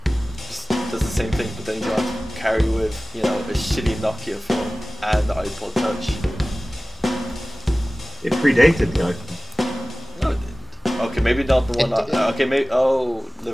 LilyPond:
\new DrumStaff \with { instrumentName = "Drums" } \drummode { \time 4/4 \tempo 4 = 94 <hho bd>8 hho8 <hho sn>8 <hho bd>16 bd16 <hho bd>8 hho16 sn16 <hho sn>8 hho8 | <hho bd>8 hho8 <hho sn>8 <hho bd>16 bd16 <hho bd>8 hho8 <hho sn>8 hho8 | <hho bd>8 hho8 <hho sn>8 <hho bd>16 bd16 <hho bd>8 hho8 <hho sn>8 hho8 | <hho bd>8 hho8 <hho sn>8 <hho bd>16 bd16 <hho bd>8 hho8 <hho sn>8 hho8 |
<hho bd>4 <hho sn>8 bd8 <hho bd>4 <hho sn>4 | }